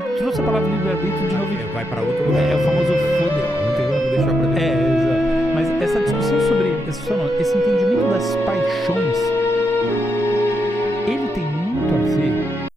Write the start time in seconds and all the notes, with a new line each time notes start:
Already playing: B2 F#3 G#3 B3 C#4 D#4 G#4
0.06 B4
0.32 D#2 D#3 A4
0.36 F#3 C#4 F#4
0.43 A4
2.00 B4
2.24 D2 D3 C4 E4
2.28 D4 E4 F#4 C5
3.28 D5
3.92 C5
4.16 C#2 C#3 E3 B3 C#4 E4 D#5
4.22 E4
5.81 G#4
6.06 C#3 G#3 C#4 D#4
6.13 A#4
7.07 B4
7.93 A#2 G#3 A#3 C#4 E4 A#4
7.97 E4 G#4
8.02 C#5
8.96 A#4
9.81 A#2 A#3 D4
9.85 D4 F#4
9.89 G#4
10.81 F#5
11.06 F5
11.29 D5
11.53 A#4
11.72 D#2 A#2
11.77 F#3 C#4 D#4 G#4 F5
11.81 F#3 G#4
12.42 C#4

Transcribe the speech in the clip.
Trouxe a palavra livre-arbítrio de Ah, novo. é, vai para outro lugar. É, o Então famoso vamos- fodeu, é, entendeu? vamos deixar para depois. É, exato. Mas essa discussão sobre. Essa não, esse entendimento das paixões, ele tem muito a ver,